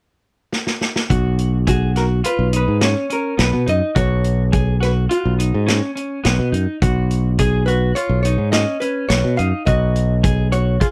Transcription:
0.53 snare
0.67 snare
0.81 snare
0.96 snare
1.10 B1 F#4, kick, closed hi-hat
1.39 closed hi-hat
1.67 F#4 G#4, kick, closed hi-hat
1.96 F#4 A#4, snare, closed hi-hat
2.24 F4 B4, closed hi-hat
2.39 B1
2.53 D#4 B4, closed hi-hat
2.68 G#2
2.81 C#4 C#5, snare, closed hi-hat
3.10 C#4 A#4, closed hi-hat
3.37 B1 B3 B4, snare, closed hi-hat
3.53 B2
3.66 F#2 D#4 D#5, closed hi-hat
3.95 B1 F#4 C#5, kick, closed hi-hat
4.24 closed hi-hat
4.52 G#4, kick, closed hi-hat
4.80 F#4 B4, snare, closed hi-hat
5.09 F4 F#4, closed hi-hat
5.25 B1
5.39 D#4, closed hi-hat
5.54 G#2
5.66 C#4, snare, closed hi-hat
5.96 C#4, closed hi-hat
6.24 B1 B3, snare, closed hi-hat
6.39 B2
6.52 F#2 D#4, closed hi-hat
6.82 B1 F#4, kick, closed hi-hat
7.11 closed hi-hat
7.39 G#4, kick, closed hi-hat
7.66 F#4 B4, closed hi-hat
7.95 F4 C#5, closed hi-hat
8.09 B1
8.23 D#4 C#5, closed hi-hat
8.38 G#2
8.52 C#4 D#5, snare, closed hi-hat
8.80 C#4 B4, closed hi-hat
9.09 B1 B3 C#5, snare, closed hi-hat
9.24 B2
9.37 F#2 D#4 F5, closed hi-hat
9.66 B1 F#4 D#5, kick, closed hi-hat
9.96 closed hi-hat
10.23 G#4, kick, closed hi-hat
10.52 F#4 C#5, closed hi-hat
10.80 F4 G#4, kick, closed hi-hat

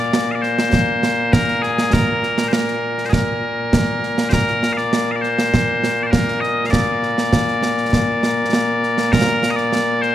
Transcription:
Already playing: A#2 A#3 D5
0.13 snare
0.32 D5 F5
0.41 C5, snare
0.59 snare
0.73 concert bass drum, snare
1.03 snare
1.32 A#4, concert bass drum, snare
1.48 snare
1.62 G#4, snare
1.78 snare
1.93 A#4, concert bass drum, snare
2.23 snare
2.38 snare
2.48 C5
2.53 A#4, snare
2.68 snare
2.98 snare
3.05 C5
3.09 G#4 A#4, concert bass drum, snare
3.73 concert bass drum, snare
4.03 snare
4.18 snare
4.29 A#4 C5, concert bass drum, snare
4.48 snare
4.63 snare
4.73 F5
4.77 D5, snare
4.93 snare
5.12 F5
5.16 D5
5.21 C5, snare
5.39 snare
5.54 concert bass drum, snare
5.84 snare
6.03 C5 D5
6.11 A#4, concert bass drum, snare
6.28 snare
6.40 D#5, snare
6.66 F5
6.71 D5, concert bass drum, snare
7.03 snare
7.18 snare
7.33 concert bass drum, snare
7.48 snare
7.63 snare
7.78 snare
7.93 concert bass drum, snare
8.23 snare
8.53 snare
8.83 snare
8.98 snare
9.12 A#4, concert bass drum, snare
9.28 snare
9.43 snare
9.50 D#5
9.56 D5, snare
9.73 snare
10.01 C5, snare

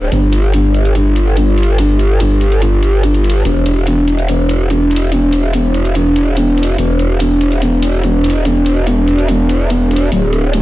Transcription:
0.12 G1, closed hi-hat
0.33 closed hi-hat
0.53 closed hi-hat
0.74 closed hi-hat
0.85 closed hi-hat
0.95 closed hi-hat
1.16 closed hi-hat
1.37 closed hi-hat
1.58 closed hi-hat
1.63 closed hi-hat
1.78 closed hi-hat
1.99 closed hi-hat
2.20 closed hi-hat
2.41 closed hi-hat
2.52 closed hi-hat
2.62 closed hi-hat
2.83 closed hi-hat
3.03 closed hi-hat
3.14 closed hi-hat
3.24 closed hi-hat
3.30 closed hi-hat
3.45 E1, closed hi-hat
3.66 closed hi-hat
3.87 closed hi-hat
4.08 closed hi-hat
4.19 closed hi-hat
4.28 closed hi-hat
4.49 closed hi-hat
4.70 closed hi-hat
4.91 closed hi-hat
4.96 closed hi-hat
5.12 closed hi-hat
5.33 closed hi-hat
5.53 closed hi-hat
5.74 closed hi-hat
5.85 closed hi-hat
5.95 closed hi-hat
6.16 closed hi-hat
6.37 closed hi-hat
6.58 closed hi-hat
6.63 closed hi-hat
6.78 E1, closed hi-hat
6.99 closed hi-hat
7.20 closed hi-hat
7.41 closed hi-hat
7.52 closed hi-hat
7.62 closed hi-hat
7.83 closed hi-hat
8.03 closed hi-hat
8.24 closed hi-hat
8.30 closed hi-hat
8.45 closed hi-hat
8.66 closed hi-hat
8.87 closed hi-hat
9.08 closed hi-hat
9.19 closed hi-hat
9.28 closed hi-hat
9.49 closed hi-hat
9.70 closed hi-hat
9.91 closed hi-hat
9.96 closed hi-hat
10.12 D1, closed hi-hat
10.33 closed hi-hat
10.53 closed hi-hat

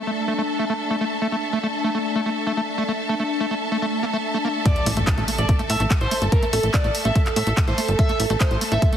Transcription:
Already playing: A3 D4 A4 E5 A5
0.07 A3
0.28 A3
0.38 A3
0.59 A3
0.70 A3
0.91 A3
1.01 A3
1.22 A3
1.32 A3
1.53 A3
1.63 A3
1.84 A3
1.95 A3
2.16 A3
2.26 A3
2.47 A3
2.57 A3
2.78 A3
2.88 A3
3.09 A3
3.20 A3
3.41 A3
3.51 A3
3.72 A3
3.82 A3
4.03 A#3
4.13 A3
4.34 A3
4.45 A#3
4.66 A3 A4 D5, kick, closed hi-hat, impact
4.76 closed hi-hat
4.86 A1 A3, open hi-hat
4.97 A1 A3, closed hi-hat
5.07 A4, kick, clap, closed hi-hat
5.18 A1 A3, closed hi-hat
5.28 A3, open hi-hat
5.38 A1 D5, closed hi-hat
5.49 A3, kick, closed hi-hat
5.59 A3, closed hi-hat
5.70 A2 E5, open hi-hat
5.80 A1 A3, closed hi-hat
5.91 A3, kick, clap, closed hi-hat
6.01 A1 C5, closed hi-hat
6.11 A3, open hi-hat
6.22 G1 A3, closed hi-hat
6.32 A#4, kick, closed hi-hat
6.43 A3, closed hi-hat
6.53 A1 A3 A4, open hi-hat
6.63 A1, closed hi-hat
6.74 A3 D5, kick, clap, closed hi-hat
6.84 A1 A3, closed hi-hat
6.95 open hi-hat
7.05 A1 A3 E5, closed hi-hat
7.16 A3, kick, closed hi-hat
7.26 clap, closed hi-hat
7.36 A2 A3 E5, open hi-hat
7.47 A1 A3, closed hi-hat
7.57 kick, clap, closed hi-hat
7.68 A1 A3 C5, closed hi-hat
7.78 A3, open hi-hat
7.88 G1, closed hi-hat
7.99 A3 E5, kick, closed hi-hat
8.09 A3, closed hi-hat
8.20 A1, open hi-hat
8.30 A1 A3, closed hi-hat
8.40 A3 C5, kick, clap, closed hi-hat
8.51 A1, closed hi-hat
8.61 A3, open hi-hat
8.72 A1 A3 E5, closed hi-hat
8.82 kick, closed hi-hat
8.93 A3, closed hi-hat

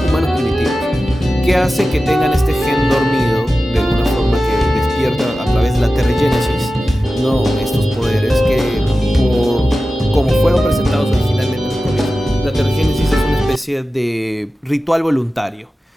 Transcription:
Already playing: E3 B3 C4 D4 D#4 G4
0.08 E2 E4, kick, closed hi-hat
0.22 E3 B3 C4 D4 F#4 G4
0.37 G4, closed hi-hat
0.51 E2 G#4, high conga
0.65 A4, snare, closed hi-hat
0.79 D4, muted upright bass stroke
0.92 C2, closed hi-hat, low conga
1.08 kick, snare
1.21 C2 E3 B3 C4 D4 F#4, closed hi-hat, high conga
1.50 kick, closed hi-hat
1.64 C3, high conga, low conga
1.78 C3, snare, closed hi-hat
1.93 kick
2.06 F#4, snare, closed hi-hat, low conga
2.21 E3 B3 C4 D4 G4, muted upright bass stroke
2.34 A#1 G4, kick, closed hi-hat
2.49 F3 A#3 C4 D4 A4
2.62 A4, muted upright bass stroke, closed hi-hat
2.78 A#1, high conga
2.91 snare, closed hi-hat
3.07 muted upright bass stroke
3.19 A#1, closed hi-hat, low conga
3.35 muted upright bass stroke
3.47 A#1 F3 A#3 C4 D4 A4, closed hi-hat, high conga
3.76 A1 F4, kick, closed hi-hat
3.92 A1, high conga, low conga
4.05 G4, snare, closed hi-hat
4.20 A#1
4.33 A4, open hi-hat
4.47 F3 A#3 C4 D4 A4, snare
4.61 D2, kick, closed hi-hat
4.75 F3 A#3 C4 D4 A4
4.90 closed hi-hat
5.05 D2, high conga
5.18 snare, closed hi-hat
5.33 muted upright bass stroke
5.46 A#1 F#4, closed hi-hat, low conga
5.61 kick
5.73 A#1 F3 A#3 C4 D4 G4 A4, closed hi-hat
6.03 A4, kick, closed hi-hat
6.18 A#2, high conga, low conga
6.31 A#2, snare, closed hi-hat, high conga
6.46 kick, high conga
6.60 closed hi-hat, low conga
6.75 F3 A#3 C4 D4 A4, muted upright bass stroke, low conga
6.88 G#1, kick, closed hi-hat
7.04 A#3 C4 D#4 G4 G#4, snare
7.17 muted upright bass stroke, closed hi-hat
7.32 G#1, high conga
7.45 snare, closed hi-hat
7.61 muted upright bass stroke
7.73 G#1, closed hi-hat, low conga
7.89 muted upright bass stroke, snare
8.01 G#1 A#3 C4 D#4 G4 G#4, closed hi-hat, high conga
8.30 G1 C5, kick, closed hi-hat
8.45 G1, high conga, low conga
8.58 snare, closed hi-hat
8.74 G#1
8.86 open hi-hat, low conga
9.02 G3 A#3 C4 D#4 G#4
9.15 C2, kick, closed hi-hat
9.30 A#3 C4 D#4 G4 G#4, snare
9.43 closed hi-hat
9.59 C2, high conga
9.71 snare, closed hi-hat
9.87 muted upright bass stroke
10.00 G#1, closed hi-hat, low conga
10.15 kick
10.27 G#1 G3 A#3 C4 D#4 G4 C5, closed hi-hat, high conga
10.56 D#5, kick, closed hi-hat
10.72 G#2, high conga, low conga
10.85 G#2, snare, closed hi-hat
11.13 G1 G3 B3 D4 F#4 A4, kick, snare, closed hi-hat, low conga
11.42 closed hi-hat
11.56 G3 B3 D4 F#4 B4
11.70 muted upright bass stroke, snare, closed hi-hat
11.85 G1, snare, high conga
11.98 snare, closed hi-hat
12.14 muted upright bass stroke
12.26 G1, closed hi-hat, low conga
12.42 muted upright bass stroke
12.53 G1 G3 B3 D4 F#4 A4, closed hi-hat, high conga
12.83 F#1, kick, closed hi-hat
12.98 F#1, snare, high conga
13.11 A4, snare, closed hi-hat
13.27 G1
13.39 G4, open hi-hat, low conga

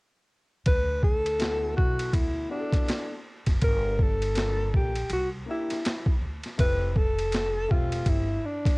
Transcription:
0.66 D2 B4, kick, ride
1.03 A4, kick
1.26 ride
1.39 B3 E4 F#4 A4, snare, hi-hat pedal, ride
1.77 B1 F#4, kick
1.99 ride
2.13 D2 E4, kick, ride
2.49 B3 D4 E4 F#4 G4
2.59 A4
2.72 kick, snare, ride
2.88 snare, hi-hat pedal, ride
3.46 F#1, kick, snare, ride
3.62 G1 A#4, kick, ride
3.99 A4, kick
4.22 ride
4.35 A#3 D4 F4 A4, snare, hi-hat pedal, ride
4.74 A#1 G4, kick
4.96 ride
5.10 C2 F#4, ride
5.46 A#3 D4 E4 G4
5.51 E4
5.70 snare, ride
5.85 snare, hi-hat pedal, ride
6.06 kick
6.21 D2
6.43 snare, ride
6.58 F1 A3 C4 E4 G4 B4, kick, ride
6.92 B4, kick
6.97 A4
7.19 ride
7.32 snare, hi-hat pedal, ride
7.69 E1 A3 C4 F4 G4 E5, kick
7.92 ride
8.06 G1 E4, kick, ride
8.46 D4
8.66 kick, snare, ride

